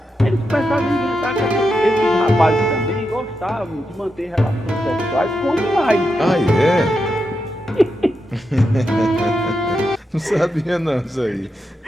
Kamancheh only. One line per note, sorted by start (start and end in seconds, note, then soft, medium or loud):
0.51 0.82 E4 medium
0.81 1.44 F4 medium
1.43 1.56 F4 medium
1.43 1.47 G4 medium
1.54 1.73 G4 medium
1.71 2.02 A4 medium
2.00 2.30 F4 medium
2.31 2.93 A4 medium
4.67 4.99 E4 medium
4.98 5.61 F4 medium
5.59 5.91 G4 medium
5.90 6.21 F4 medium
6.20 6.48 G4 medium
6.49 6.79 A4 medium
6.78 6.89 A#4 medium
6.87 6.98 A4 medium
6.96 7.07 G4 medium
7.06 7.15 A4 medium
8.87 9.18 E4 medium
9.16 9.76 F4 medium
9.75 9.96 G4 medium